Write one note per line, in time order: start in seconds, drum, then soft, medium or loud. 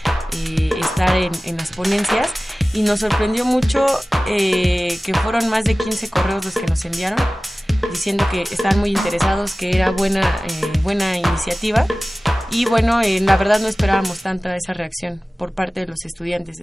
0.07 kick loud
0.07 snare loud
0.07 clap loud
0.07 ride medium
0.07 shaker soft
0.20 closed hi-hat medium
0.32 open hi-hat medium
0.32 ride medium
0.32 shaker medium
0.46 closed hi-hat medium
0.46 ride soft
0.46 shaker soft
0.57 kick loud
0.57 ride medium
0.57 shaker soft
0.71 cross-stick medium
0.71 closed hi-hat medium
0.83 clap medium
0.83 open hi-hat loud
0.83 ride medium
0.83 shaker medium
0.97 kick medium
0.97 closed hi-hat medium
0.97 shaker soft
1.08 kick loud
1.08 snare loud
1.08 clap loud
1.08 ride medium
1.08 shaker soft
1.22 closed hi-hat soft
1.34 open hi-hat medium
1.34 ride medium
1.34 shaker medium
1.48 closed hi-hat medium
1.48 shaker soft
1.59 ride medium
1.59 shaker soft
1.73 closed hi-hat soft
1.73 ride soft
1.85 snare medium
1.85 open hi-hat loud
1.85 ride medium
1.85 shaker medium
1.92 snare medium
1.92 ride medium
1.98 snare medium
1.98 closed hi-hat medium
1.98 ride medium
1.98 shaker soft
2.04 snare medium
2.04 ride medium
2.10 snare loud
2.10 clap loud
2.10 ride medium
2.10 shaker soft
2.24 snare loud
2.24 closed hi-hat medium
2.24 ride medium
2.35 open hi-hat medium
2.35 ride medium
2.35 shaker medium
2.49 snare soft
2.49 closed hi-hat medium
2.49 shaker soft
2.61 kick loud
2.61 crash loud
2.61 ride medium
2.61 shaker soft
2.75 closed hi-hat medium
2.75 ride soft
2.86 open hi-hat loud
2.86 ride medium
2.86 shaker medium
3.00 closed hi-hat medium
3.00 shaker soft
3.12 kick loud
3.12 snare loud
3.12 clap loud
3.12 ride medium
3.12 shaker soft
3.37 open hi-hat medium
3.37 ride medium
3.37 shaker medium
3.51 closed hi-hat medium
3.51 shaker soft
3.63 kick loud
3.63 snare soft
3.63 ride medium
3.63 shaker soft
3.76 cross-stick medium
3.76 snare soft
3.88 open hi-hat loud
3.88 ride medium
3.88 shaker medium
4.02 closed hi-hat medium
4.02 shaker soft
4.13 kick loud
4.13 snare loud
4.13 clap loud
4.13 ride medium
4.13 shaker soft
4.27 closed hi-hat medium
4.39 open hi-hat medium
4.39 ride medium
4.39 shaker medium
4.53 cross-stick medium
4.53 closed hi-hat medium
4.53 ride soft
4.53 shaker soft
4.64 kick loud
4.64 ride medium
4.64 shaker soft
4.78 closed hi-hat medium
4.90 open hi-hat loud
4.90 ride medium
4.90 shaker medium
5.04 closed hi-hat medium
5.04 shaker soft
5.15 kick loud
5.15 snare loud
5.15 clap loud
5.15 ride medium
5.15 shaker soft
5.40 open hi-hat loud
5.40 ride medium
5.40 shaker medium
5.54 closed hi-hat medium
5.54 shaker soft
5.66 kick loud
5.66 snare soft
5.66 ride medium
5.66 shaker soft
5.80 cross-stick medium
5.91 open hi-hat loud
5.91 ride medium
5.91 shaker medium
6.05 closed hi-hat medium
6.05 shaker soft
6.17 kick loud
6.17 snare loud
6.17 clap loud
6.17 open hi-hat medium
6.17 shaker soft
6.31 closed hi-hat medium
6.42 open hi-hat loud
6.42 ride medium
6.42 shaker medium
6.56 cross-stick medium
6.56 snare soft
6.56 closed hi-hat medium
6.56 shaker soft
6.68 kick loud
6.68 ride medium
6.68 shaker soft
6.82 closed hi-hat medium
6.82 ride soft
6.93 open hi-hat loud
6.93 ride medium
6.93 shaker medium
7.07 closed hi-hat medium
7.07 shaker soft
7.19 kick loud
7.19 snare loud
7.19 clap loud
7.19 ride medium
7.19 shaker soft
7.44 open hi-hat loud
7.44 ride medium
7.44 shaker medium
7.58 closed hi-hat medium
7.58 shaker soft
7.69 kick loud
7.69 snare soft
7.69 ride medium
7.69 shaker soft
7.83 cross-stick medium
7.83 snare soft
7.95 open hi-hat loud
7.95 ride medium
7.95 shaker medium
8.09 closed hi-hat medium
8.09 shaker soft
8.20 kick loud
8.20 snare loud
8.20 clap loud
8.20 ride medium
8.20 shaker soft
8.34 closed hi-hat medium
8.45 open hi-hat loud
8.45 ride medium
8.45 shaker medium
8.59 cross-stick medium
8.59 closed hi-hat medium
8.59 ride soft
8.59 shaker soft
8.71 kick loud
8.71 snare medium
8.71 ride medium
8.71 shaker soft
8.85 closed hi-hat medium
8.96 snare medium
8.96 clap medium
8.96 open hi-hat loud
8.96 ride medium
8.96 shaker medium
9.10 closed hi-hat medium
9.10 shaker soft
9.22 kick loud
9.22 snare loud
9.22 clap loud
9.22 ride medium
9.22 shaker soft
9.47 open hi-hat loud
9.47 ride medium
9.47 shaker medium
9.61 closed hi-hat medium
9.61 shaker soft
9.73 kick loud
9.73 snare soft
9.73 ride medium
9.73 shaker soft
9.87 cross-stick medium
9.98 open hi-hat loud
9.98 ride medium
9.98 shaker medium
10.12 closed hi-hat medium
10.12 shaker soft
10.24 kick loud
10.24 snare loud
10.24 clap loud
10.24 open hi-hat medium
10.24 shaker soft
10.37 closed hi-hat medium
10.49 open hi-hat medium
10.49 ride medium
10.49 shaker medium
10.63 cross-stick medium
10.63 snare soft
10.63 closed hi-hat medium
10.63 shaker soft
10.74 kick loud
10.74 ride medium
10.74 shaker soft
10.88 closed hi-hat soft
10.88 ride soft
11.00 open hi-hat loud
11.00 ride medium
11.00 shaker medium
11.14 closed hi-hat medium
11.14 shaker soft
11.25 kick loud
11.25 snare loud
11.25 clap loud
11.25 ride medium
11.25 shaker soft
11.51 open hi-hat medium
11.51 ride medium
11.51 shaker medium
11.65 closed hi-hat medium
11.65 shaker soft
11.76 kick loud
11.76 snare soft
11.76 ride medium
11.76 shaker soft
11.90 cross-stick medium
11.90 snare soft
12.01 open hi-hat loud
12.01 ride medium
12.01 shaker medium
12.15 closed hi-hat medium
12.15 shaker soft
12.27 kick loud
12.27 snare loud
12.27 clap loud
12.27 ride medium
12.27 shaker soft
12.41 closed hi-hat medium
12.52 open hi-hat medium
12.52 ride medium
12.52 shaker medium
12.66 cross-stick medium
12.66 closed hi-hat medium
12.66 ride soft
12.66 shaker soft
12.78 kick loud
12.78 ride medium
12.78 shaker soft
12.92 closed hi-hat medium
13.03 open hi-hat loud
13.03 ride medium
13.03 shaker medium
13.17 closed hi-hat medium
13.17 shaker soft
13.29 kick loud
13.29 snare loud
13.29 clap loud
13.29 ride medium
13.29 shaker soft
13.54 open hi-hat medium
13.54 ride medium
13.54 shaker medium
13.68 closed hi-hat medium
13.68 shaker soft
13.79 kick loud
13.79 snare soft
13.79 ride medium
13.79 ride loud
13.79 shaker soft
13.93 cross-stick medium
14.05 open hi-hat loud
14.05 ride medium
14.05 shaker medium
14.19 closed hi-hat medium
14.19 shaker soft